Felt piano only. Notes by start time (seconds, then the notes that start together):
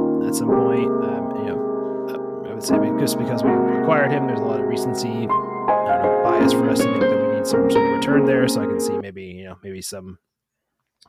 Already playing: D#3 A#3 C#4 F4
0.47 C3 G#3 A#3
0.51 G4
2.68 C3 G#3 A#3
2.72 D#4
3.43 C3 G#3 A#3
3.47 F#4
5.30 C6
5.68 C5 D#5 G#5
5.89 F5
6.04 G#4 C5 D#5
6.25 F4 G#4
6.38 C#3 A#3 C4
6.43 G#4
7.50 A#3 C4 C#4
7.54 A#4
8.09 A#3 C4 C#4
8.13 G#4